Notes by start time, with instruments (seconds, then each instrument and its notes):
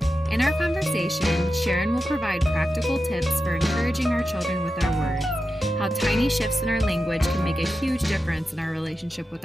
Already playing: clean electric guitar C#5
0.01 fingered electric bass D#2, kick, closed hi-hat
0.42 closed hi-hat
0.47 clean electric guitar D#5
0.82 fingered electric bass D#3, closed hi-hat
0.86 clean electric guitar C#5
1.21 fingered electric bass D#2, clean electric guitar D#3 G3 C#4 F4, snare, closed hi-hat
1.26 clean electric guitar B4
1.62 closed hi-hat
1.66 clean electric guitar C#5
2.01 closed hi-hat
2.06 clean electric guitar C#5
2.41 fingered electric bass D#2, kick, closed hi-hat
2.46 clean electric guitar D#5
2.82 clean electric guitar B4, closed hi-hat
3.22 fingered electric bass D#2, closed hi-hat
3.26 clean electric guitar C#5
3.61 fingered electric bass D#2, clean electric guitar D#3 G3 C#4 F4, snare, closed hi-hat
4.01 closed hi-hat
4.05 clean electric guitar D#5
4.41 clean electric guitar C#5, closed hi-hat
4.81 fingered electric bass G#1, clean electric guitar G#3 C4 F#4 A#4 F#5, kick, closed hi-hat
5.21 clean electric guitar D#5, closed hi-hat
5.61 fingered electric bass G#2, clean electric guitar C5, closed hi-hat
6.00 fingered electric bass G#1, clean electric guitar G#3 C4 F#4 A#4 B4, snare, closed hi-hat
6.41 clean electric guitar C5, closed hi-hat
6.80 clean electric guitar D#5, kick, closed hi-hat
7.20 fingered electric bass D#2, clean electric guitar D#3 G3 C#4 F4, kick, snare
7.25 clean electric guitar C#5
7.64 snare
8.01 fingered electric bass D#2, snare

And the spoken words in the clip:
In our conversation, Sharon will provide practical tips for encouraging our children with our words, how tiny shifts in our language can make a huge difference in our relationship with